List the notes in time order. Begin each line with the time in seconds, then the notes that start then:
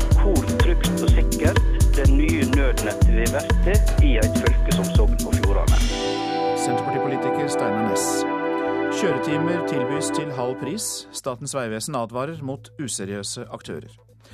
Already playing: E4 G4 D5
0.00 djembe slap, cabasa
0.11 D4 E4 G4 B4, kick, cabasa
0.36 djembe bass, cabasa
0.47 djembe tone, high conga, cabasa
0.60 kick, cross-stick, cabasa
0.84 D4 E4 G4 B4, djembe slap, low conga, cabasa
0.97 cabasa
1.08 kick, djembe tone, high conga, cabasa
1.21 djembe tone
1.32 high conga, cabasa
1.44 djembe bass, cabasa
1.56 kick, cross-stick, djembe tone, cabasa
1.80 kick, djembe tone, cabasa
1.94 djembe slap, cabasa
2.05 D4 E4 G4 B4 E5, kick, cabasa
2.29 djembe bass, cabasa
2.42 high conga, djembe tone, cabasa
2.53 kick, cross-stick, cabasa
2.77 D4 E4 G4 B4, djembe slap, cabasa
2.90 cabasa
3.02 kick, low conga, cabasa
3.26 djembe tone, cabasa
3.39 cabasa
3.50 D4 E4 G4 B4, kick, cross-stick, low conga, cabasa
3.63 djembe tone
3.74 kick, cabasa
3.87 djembe slap, cabasa
3.98 D4 E4 G4 B4, kick, cabasa
4.22 djembe bass, cabasa
4.35 high conga, djembe tone, cabasa
4.46 kick, cross-stick, cabasa
4.71 D4 E4 G4 B4, djembe slap, low conga, cabasa
4.84 cabasa
4.95 kick, high conga, djembe tone, cabasa
5.08 djembe tone
5.19 high conga, cabasa
5.33 djembe bass, cabasa
5.43 kick, cross-stick, djembe tone, cabasa
5.67 D4 E4 G4 B4 F#5 G5, kick, crash, djembe tone, high conga, cabasa
5.81 djembe slap, high conga, cabasa